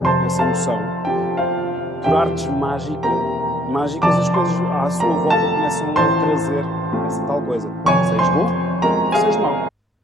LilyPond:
<<
  \new Staff \with { instrumentName = "Grand piano" } { \time 6/8 \key f \major \tempo 4. = 62 <c'' a'' c'''>8 <a' f'' a''>4 <g' g''>8 <f' c'' f''>4 | <g' e'' g''>4. <bes' g'' bes''>4. | <d'' a'' d'''>8 <c'' a'' c'''>4 <bes' bes''>8 <a' f'' a''>4 | <c'' a'' c'''>4. r4. |
\key f \minor <des'' aes'' des'''>8 <c'' aes'' c'''>4 <bes' bes''>8 <aes' f'' aes''>4 | }
  \new Staff \with { instrumentName = "Grand piano" } { \time 6/8 \key f \major <f,, f,>4. <f c' f'>4. | <e,, e,>4. <bes c' g'>4. | <f,, f,>4. <a c' f'>4. | <a,, a,>4. <a c' f'>4. |
\key f \minor <f,, f,>4. <aes c' f'>4. | }
>>